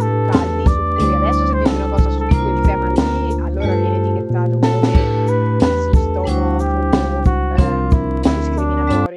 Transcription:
Already playing: A2 A3 D4 G4 B4
0.00 A4, shaker
0.32 E2, snare, closed hi-hat
0.66 D5, kick, closed hi-hat, shaker
0.96 D2 G3 D4 E4, closed hi-hat
1.02 C5
1.32 shaker
1.53 C5
1.65 C#2 A4, snare, closed hi-hat
1.97 kick, shaker
2.20 A4
2.29 C2 A#3 D4 E4 A#4, kick, closed hi-hat
2.34 C5
2.39 F4
2.64 kick, shaker
2.96 D2 A#4, snare, closed hi-hat
3.30 shaker
3.60 G2 A3 F4 G4
3.65 A4 B4
3.72 C5
4.17 A#2
4.29 A#2
4.63 A4, snare
4.83 snare
4.92 A2 A3 D4 G4, kick, crash
4.97 B4
5.27 B4, shaker
5.60 E2 B4, snare, closed hi-hat
5.93 A4, kick, shaker
6.24 D2 G3 D4 E4, closed hi-hat
6.28 F#4 C5
6.59 G4, shaker
6.93 C#2, snare, closed hi-hat
7.25 F#4, kick, shaker
7.55 C2 F3 C4 D4 F4, kick, closed hi-hat
7.60 A#4
7.91 E4, kick, shaker
8.23 D2 E4, snare, closed hi-hat
8.58 D4, shaker
8.88 G2 G3 C4 F4, closed hi-hat
8.93 A4

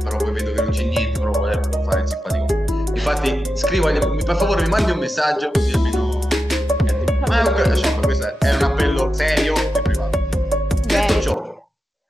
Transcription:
Already playing: C#2 F#4
0.01 closed hi-hat
0.11 closed hi-hat
0.20 G#4, closed hi-hat
0.39 C5, closed hi-hat
0.58 C#5, closed hi-hat
0.68 C#2
0.77 C5, closed hi-hat
0.87 E2
0.96 C#2 C#5, closed hi-hat
1.15 C#2 C5, closed hi-hat
1.34 C#5, closed hi-hat
1.54 C#2, closed hi-hat
1.64 closed hi-hat
1.73 D#5, closed hi-hat
1.92 C#2 C#5, closed hi-hat
2.11 D#5, closed hi-hat
2.30 C#2 E5, closed hi-hat
2.49 G#1 G#4, closed hi-hat
2.68 G#1 E4, closed hi-hat
2.87 F#4, closed hi-hat
3.07 closed hi-hat
3.17 closed hi-hat
3.26 G#4, closed hi-hat
3.45 C5, closed hi-hat
3.64 C#5, closed hi-hat
3.74 G#1
3.83 C5, closed hi-hat
4.02 G#1 C#5, closed hi-hat
4.21 G#1 C5, closed hi-hat
4.40 C#5, closed hi-hat
4.59 G#1, closed hi-hat
4.66 closed hi-hat
4.72 closed hi-hat
4.79 kick, snare
4.97 C5
5.36 G#4
5.55 C#2 G#4, kick, closed hi-hat, crash
5.74 C#2 E4, kick, closed hi-hat
5.93 F#4, closed hi-hat
6.12 closed hi-hat
6.22 closed hi-hat
6.31 G#4, snare, clap, closed hi-hat
6.51 C5, snare, clap, closed hi-hat
6.69 C#5, closed hi-hat
6.80 C#2, kick
6.89 C5, closed hi-hat
6.99 E2
7.08 C#2 C#5, kick, closed hi-hat
7.27 C#2 C5, kick, closed hi-hat
7.46 C#5, closed hi-hat
7.65 C#2, kick, closed hi-hat
7.75 closed hi-hat
7.84 D#5, snare, clap, closed hi-hat
8.03 C#2 C#5, kick, closed hi-hat
8.22 D#5, closed hi-hat
8.41 C#2 E5, kick, open hi-hat
8.52 snare
8.61 G#1 G#4, kick, closed hi-hat
8.80 G#1 E4, kick, closed hi-hat
8.99 F#4, closed hi-hat
9.18 closed hi-hat
9.28 closed hi-hat
9.37 G#4, snare, clap, closed hi-hat
9.56 C5, snare, clap, closed hi-hat
9.75 C#5, closed hi-hat
9.86 G#1, kick
9.95 C5, closed hi-hat
10.13 G#1 C#5, kick, closed hi-hat
10.33 G#1 C5, kick, closed hi-hat
10.51 C#5, closed hi-hat
10.71 G#1, kick, closed hi-hat
10.77 closed hi-hat
10.84 closed hi-hat
10.90 snare, clap, closed hi-hat
10.96 closed hi-hat
11.03 closed hi-hat
11.09 G#1 C5, kick, snare, clap, closed hi-hat
11.28 G#2, closed hi-hat

